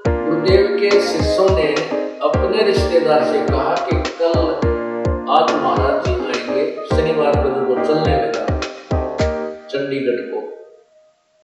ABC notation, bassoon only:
X:1
M:4/4
L:1/8
Q:1/4=105
K:Eb
V:1 name="Bassoon" clef=bass
B,,2 z F,, A,, z3 | E,,2 z B,, C,, z2 D,, | B,,2 z F,, A,, z3 | E,,2 z B,, C,, z2 D,, |
E,, z6 z |]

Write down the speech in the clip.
गुरुदेव के शिष्यों ने अपने रिश्तेदार से कहा कि कल आज महाराज जी आएँगे, शनिवार को जब वो चलने लगा, चंडीगढ़ को।